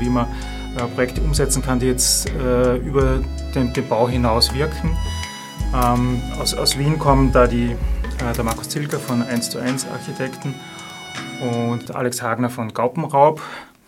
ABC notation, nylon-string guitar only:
X:1
M:4/4
L:1/8
Q:"Swing 16ths" 1/4=81
K:G#phr
V:1 name="Nylon-string guitar" clef=bass
G,,2 [F,^B,] B, F, F, G,,2 | C,2 [G,B,E] B, G, G,2 G,, | G,,2 [F,^B,D] B, F, F, =B,,2 | F,, E, A,2 E,2 =C,2 |]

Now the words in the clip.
wie man äh, Projekte umsetzen kann, die jetzt äh, über den, den Bau hinaus wirken. Ähm, aus, aus Wien kommen da die, äh, der Markus Zilker von 1 zu 1 Architekten und Alex Hagner von Gaupenraub.